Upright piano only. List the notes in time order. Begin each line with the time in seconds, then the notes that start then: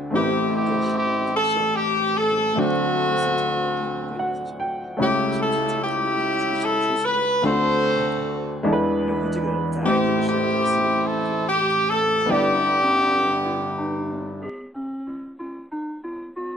Already playing: D2 D3 C4 E4 F#4 D5
0.11 A1 A2 A3 C4 E4
0.15 G4 B4
0.23 C5
2.54 D2 D3 A3 C4 D4
2.58 F#3 C5
4.19 F#5
4.60 G5
4.97 C#2 C#3 A3 C#4 E4
5.02 G4 C#5
7.42 D2 D3 A3 C4 D4 F4 C5
7.50 F#4
8.63 E2 E3 G#3 B3 D4 E4 A4
8.73 B4
9.83 A1 A2 A3 C4 E4
9.87 G4 C5
12.26 G1 G2 B3 D4 E4
12.30 G4 D5